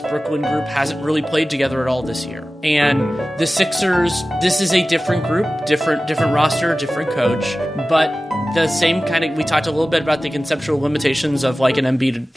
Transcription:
0.00 0.40 D3 soft
0.00 0.40 D4 soft
0.00 0.40 F#4 soft
0.04 0.23 C#5 medium
0.04 0.24 E5 medium
0.24 0.43 B4 medium
0.24 0.44 D5 medium
0.43 0.83 A1 medium
0.43 1.21 C#5 medium
0.43 1.24 F#5 loud
0.84 1.60 E3 soft
0.84 1.60 C#4 soft
0.84 1.60 A4 soft
1.24 2.39 C#5 soft
1.24 2.43 E5 medium
1.64 2.02 E2 medium
2.03 2.78 E3 soft
2.03 2.79 C#4 soft
2.03 2.79 A4 soft
2.82 3.19 D1 medium
2.82 3.19 D2 medium
2.82 3.00 A4 medium
3.00 3.19 B4 medium
3.19 3.54 D3 soft
3.19 3.54 D4 soft
3.19 3.54 F#4 soft
3.19 3.38 C#5 medium
3.38 3.58 D5 medium
3.57 3.91 D3 soft
3.57 3.91 D4 soft
3.57 3.92 F#4 soft
3.57 3.76 E5 medium
3.75 3.94 F#5 medium
3.93 4.30 D1 soft
3.93 4.30 D2 medium
3.93 4.12 A5 loud
4.11 4.31 G5 medium
4.31 4.66 D3 soft
4.31 4.66 D4 soft
4.31 4.66 F#4 soft
4.31 4.50 F#5 medium
4.50 4.69 D5 medium
4.70 5.03 D3 soft
4.70 5.04 D4 soft
4.70 5.04 F#4 soft
4.70 4.98 E5 medium
4.99 5.07 F#5 medium
5.07 5.43 B0 medium
5.07 5.43 B1 medium
5.07 5.25 D5 medium
5.25 5.43 E5 medium
5.44 5.78 D3 soft
5.44 5.79 D4 soft
5.44 5.79 F#4 soft
5.44 5.63 F#5 medium
5.62 5.81 D5 medium
5.81 6.14 D3 soft
5.81 6.14 D4 soft
5.81 6.15 F#4 soft
5.81 6.00 E5 medium
5.99 6.18 F#5 medium
6.18 6.52 B0 medium
6.18 6.52 B1 medium
6.18 6.35 E5 loud
6.35 6.53 D5 medium
6.52 6.85 D3 soft
6.52 6.86 D4 soft
6.52 6.86 F#4 soft
6.52 6.70 E5 loud
6.70 6.89 D5 medium
6.89 7.21 D3 soft
6.89 7.21 D4 soft
6.89 7.22 F#4 soft
6.89 7.07 C#5 medium
7.07 7.23 B4 medium
7.25 7.60 G1 medium
7.25 7.60 G2 medium
7.25 7.42 B4 loud
7.42 7.60 C#5 medium
7.59 7.93 D3 soft
7.59 7.93 D4 soft
7.59 7.94 G4 soft
7.59 7.78 D5 medium
7.78 7.97 E5 medium
7.96 8.29 D3 soft
7.96 8.29 D4 soft
7.96 8.29 G4 soft
7.96 8.15 F#5 loud
8.13 8.31 G5 medium
8.31 8.65 G#1 medium
8.31 8.65 G#2 medium
8.31 8.48 B5 loud
8.47 8.65 A5 medium
8.65 9.00 D3 soft
8.65 9.00 D4 soft
8.65 9.00 F4 soft
8.65 8.84 F5 medium
8.83 9.03 E5 medium
9.03 9.38 D3 soft
9.03 9.38 D4 soft
9.03 9.38 F4 soft
9.03 9.22 D5 medium
9.21 9.41 F5 medium
9.41 9.79 A0 soft
9.41 9.79 A1 medium
9.41 11.34 E5 medium
9.80 10.16 E3 soft
9.80 10.16 C#4 soft
9.80 10.16 E4 soft
10.20 10.54 E3 soft
10.20 10.55 C#4 soft
10.20 10.55 E4 soft
10.57 10.94 A0 soft
10.57 10.94 A1 soft
10.96 11.31 E3 soft
10.96 11.31 C#4 soft
10.96 11.31 E4 soft
11.35 11.69 E3 soft
11.35 11.69 C#4 soft
11.35 11.69 E4 soft
11.71 11.78 D1 soft
11.71 11.78 D2 soft
11.71 11.78 A4 medium

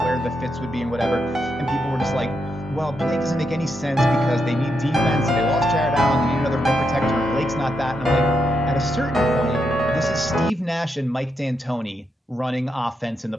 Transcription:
0.00 1.97 E1 medium
0.00 1.97 E2 medium
0.00 1.01 A5 loud
1.01 1.98 G3 medium
1.01 1.98 B3 medium
1.01 1.98 E4 medium
1.01 1.34 B4 medium
1.01 1.33 E5 medium
1.01 1.35 G5 loud
1.35 1.68 F#5 loud
1.68 2.01 A5 medium
2.00 3.94 G1 medium
2.00 3.94 G2 medium
2.00 2.96 B4 medium
2.00 2.97 E5 medium
2.00 3.00 G5 medium
2.99 3.94 G3 medium
2.99 3.95 B3 medium
2.99 3.95 E4 medium
2.99 3.31 G4 medium
2.99 3.31 B4 medium
2.99 3.33 E5 medium
3.97 4.93 B0 medium
3.97 4.93 B1 medium
3.97 4.92 E3 medium
3.97 4.92 D4 medium
3.97 4.93 E4 medium
3.97 4.92 D5 medium
3.97 4.92 E5 medium
3.97 4.95 G#5 loud
4.94 5.95 A1 medium
4.94 5.95 A2 medium
4.94 5.94 E3 medium
4.94 5.94 C4 medium
4.94 5.95 E4 medium
4.94 5.29 G5 loud
5.28 5.63 F5 loud
5.62 5.97 A5 loud
5.96 6.98 E1 medium
5.96 6.98 E2 medium
5.96 6.97 G#3 medium
5.96 6.97 D4 medium
5.96 6.98 E4 medium
5.96 6.63 E5 loud
5.96 6.63 G#5 loud
5.96 6.66 B5 loud
6.65 8.02 C5 medium
6.65 8.02 E5 medium
6.65 8.05 G5 loud
7.01 8.03 A1 medium
7.01 8.03 A2 loud
7.01 8.02 A3 medium
7.01 8.02 C4 medium
7.01 8.03 E4 medium
8.05 9.12 D1 medium
8.05 9.12 D2 medium
8.05 9.11 B3 medium
8.05 9.12 F4 medium
8.05 9.11 B4 medium
8.05 9.11 D5 medium
8.05 9.15 F5 loud
9.15 10.32 D#1 medium
9.15 10.32 D#2 medium
9.15 10.32 A3 medium
9.15 10.31 B3 medium
9.15 10.32 F#4 medium
9.15 9.51 A4 medium
9.15 9.52 B4 medium
9.15 9.54 D#5 loud
9.55 9.63 C#5 medium
9.62 9.71 D#5 medium
9.71 9.80 C#5 medium
9.79 9.88 D#5 medium
9.89 9.97 C#5 medium
9.97 10.06 D#5 medium
10.04 10.34 C#5 medium
10.30 10.50 E2 medium
10.30 10.50 G#3 medium
10.30 10.50 B3 medium
10.30 10.50 B4 medium
10.35 10.50 E4 medium
10.35 10.50 G#4 medium

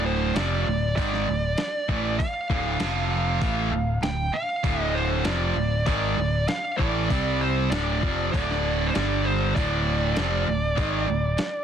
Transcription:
0.00 0.32 D1 medium
0.00 0.35 D2 medium
0.00 0.35 A2 medium
0.00 0.35 D3 loud
0.06 0.36 C5 medium
0.35 0.64 F1 medium
0.35 0.66 F2 medium
0.35 0.66 C3 medium
0.35 0.66 F3 medium
0.35 0.95 D5 medium
0.35 snare loud
0.35 open hi-hat medium
0.67 0.95 D1 medium
0.67 0.92 D2 medium
0.67 0.92 A2 medium
0.96 1.26 G#1 medium
0.96 1.27 G#2 medium
0.96 1.27 D#3 medium
0.96 1.27 G#3 medium
0.96 2.18 D5 medium
0.96 kick medium
0.96 open hi-hat soft
1.13 snare soft
1.28 1.57 D1 medium
1.28 1.53 D2 medium
1.28 1.53 A2 medium
1.58 muted picked electric bass stroke soft
1.58 muted overdriven electric guitar stroke medium
1.58 muted distorted electric guitar stroke medium
1.58 snare loud
1.58 open hi-hat soft
1.88 2.18 A1 medium
1.88 2.19 A2 medium
1.88 2.19 E3 medium
1.88 2.19 A3 medium
1.88 kick loud
2.19 4.09 F5 medium
2.19 muted picked electric bass stroke soft
2.19 muted distorted electric guitar stroke medium
2.19 muted overdriven electric guitar stroke medium
2.19 kick loud
2.19 open hi-hat soft
2.50 2.79 D1 medium
2.50 2.79 D2 medium
2.50 2.79 A2 medium
2.50 2.80 D3 medium
2.50 kick loud
2.80 3.38 F1 medium
2.80 3.41 F2 medium
2.80 3.41 C3 medium
2.80 3.41 F3 medium
2.80 snare loud
2.80 open hi-hat medium
3.41 3.70 A1 medium
3.41 3.71 A2 medium
3.41 3.72 E3 medium
3.41 3.73 A3 medium
3.41 kick medium
3.41 open hi-hat soft
3.71 4.00 D1 medium
3.71 3.97 D2 medium
3.71 3.98 A2 medium
4.01 4.31 D1 medium
4.01 4.28 D2 medium
4.01 4.29 A2 medium
4.01 4.35 G5 medium
4.01 snare medium
4.01 open hi-hat soft
4.33 4.83 F5 loud
4.33 muted picked electric bass stroke soft
4.33 muted overdriven electric guitar stroke medium
4.33 muted distorted electric guitar stroke medium
4.64 5.22 D1 medium
4.64 5.24 D2 medium
4.64 5.25 A2 medium
4.64 5.26 D3 loud
4.64 kick loud
4.64 open hi-hat soft
4.83 4.98 D#5 loud
4.95 5.24 C5 medium
5.25 5.55 F1 medium
5.25 5.56 F2 medium
5.25 5.56 C3 medium
5.25 5.57 F3 medium
5.25 5.85 D5 medium
5.25 snare loud
5.25 open hi-hat soft
5.55 5.85 D1 medium
5.55 5.82 D2 medium
5.55 5.82 A2 medium
5.86 6.16 G#1 medium
5.86 6.17 G#2 medium
5.86 6.17 D#3 medium
5.86 6.17 G#3 medium
5.86 6.48 D5 medium
5.86 kick medium
5.86 open hi-hat soft
6.17 6.46 D1 medium
6.17 6.43 D2 medium
6.17 6.43 A2 medium
6.48 6.77 F5 medium
6.48 muted distorted electric guitar stroke soft
6.48 muted picked electric bass stroke soft
6.48 muted overdriven electric guitar stroke medium
6.48 snare loud
6.48 open hi-hat soft
6.77 7.08 A1 medium
6.77 7.08 A2 medium
6.77 7.09 E3 medium
6.77 7.09 A3 medium
6.77 7.42 D5 medium
6.77 kick loud
7.09 7.68 C2 medium
7.09 7.70 C3 medium
7.09 7.71 G3 medium
7.09 7.71 C4 loud
7.09 kick loud
7.09 open hi-hat soft
7.41 7.70 C5 medium
7.70 8.00 D1 medium
7.70 8.01 D2 medium
7.70 8.01 A2 medium
7.70 8.02 D3 medium
7.70 8.28 D5 medium
7.70 snare loud
7.70 open hi-hat medium
8.02 8.32 F1 medium
8.02 8.31 F2 medium
8.02 8.32 C3 medium
8.02 8.32 F3 medium
8.02 kick loud
8.32 8.91 D1 medium
8.32 8.93 D2 medium
8.32 8.94 A2 medium
8.32 8.94 D3 medium
8.32 8.89 D5 loud
8.32 kick medium
8.32 open hi-hat soft
8.51 snare soft
8.87 8.94 C5 medium
8.94 9.53 G1 medium
8.94 9.54 G2 medium
8.94 9.55 D3 medium
8.94 9.55 G3 medium
8.94 9.26 D5 medium
8.94 snare medium
8.94 open hi-hat soft
9.25 9.57 C5 medium
9.54 10.13 D1 medium
9.54 10.16 D2 medium
9.54 10.16 A2 loud
9.54 10.16 D3 medium
9.54 11.63 D5 medium
9.54 kick loud
9.54 open hi-hat soft
10.16 10.46 F1 medium
10.16 10.46 F2 medium
10.16 10.46 C3 medium
10.16 10.47 F3 medium
10.16 snare loud
10.16 open hi-hat soft
10.46 10.76 D1 medium
10.46 10.71 D2 medium
10.46 10.71 A2 medium
10.75 11.06 G#1 medium
10.75 11.06 G#2 medium
10.75 11.06 D#3 medium
10.75 11.07 G#3 medium
10.75 kick medium
10.75 open hi-hat soft
11.06 11.38 D1 medium
11.06 11.32 D2 medium
11.06 11.32 A2 medium
11.37 muted distorted electric guitar stroke medium
11.37 muted overdriven electric guitar stroke medium
11.37 muted picked electric bass stroke soft
11.37 snare loud
11.37 open hi-hat soft

